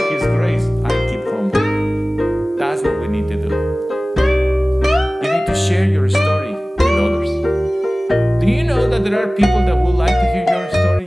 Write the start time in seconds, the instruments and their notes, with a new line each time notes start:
Already playing: ukulele D#4 F4 A#4, vibraphone G4
0.00 resonator guitar played with a steel bar D5
0.20 upright bass A#1, ukulele D#4 F4 G4 A#4
0.87 ukulele D#4 F4 G4 A#4, resonator guitar played with a steel bar C5
1.25 ukulele D#4 F4 A#4
1.53 upright bass G#1, ukulele D#4 G#4 A#4 C5, vibraphone D#4, resonator guitar played with a steel bar A#4
2.18 ukulele D#4 G#4 A#4 C5, vibraphone F4
2.57 ukulele D#4 C5, vibraphone G4
2.84 upright bass D#2, ukulele D#4 G#4 A#4 C5, vibraphone G#4
3.49 ukulele D#4 G#4 A#4 C5, vibraphone A#4
3.89 ukulele D#4 G#4 C5, vibraphone G#4
4.16 upright bass C2, ukulele D#4 G4 C5 D5, vibraphone G4, resonator guitar played with a steel bar D5
4.81 ukulele D#4 G4 C5 D5, resonator guitar played with a steel bar G5
5.21 ukulele D#4 G4 D5, resonator guitar played with a steel bar F5
5.47 upright bass G2, ukulele D#4 G4 C5 D5
6.13 ukulele D#4 G4 C5, resonator guitar played with a steel bar D#5
6.53 ukulele D#4 G4
6.78 upright bass D#2, vibraphone F4, ukulele F4 G4 A#4, resonator guitar played with a steel bar D5
7.43 ukulele F4 G4 A#4, vibraphone G4
7.84 ukulele F4 A#4
8.09 upright bass A#1, ukulele F4 G4 A#4 D#5, vibraphone F4
8.75 ukulele F4 G4 A#4 D#5, vibraphone G4
9.14 ukulele F4 A#4 D#5
9.41 upright bass B1, vibraphone F#4, ukulele F#4 B4 D#5 F#5, resonator guitar played with a steel bar F#5
10.06 ukulele F#4 D#5, vibraphone A#4, resonator guitar played with a steel bar F#5
10.19 resonator guitar played with a steel bar F5
10.47 ukulele F#4 F#5, resonator guitar played with a steel bar D#5
10.72 upright bass F#2, ukulele F#4 D#5, resonator guitar played with a steel bar D#5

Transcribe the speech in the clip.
His grace. I keep humble. That's what we need to do. You need to share your story with others. Do you know that there are people that would like to hear your story?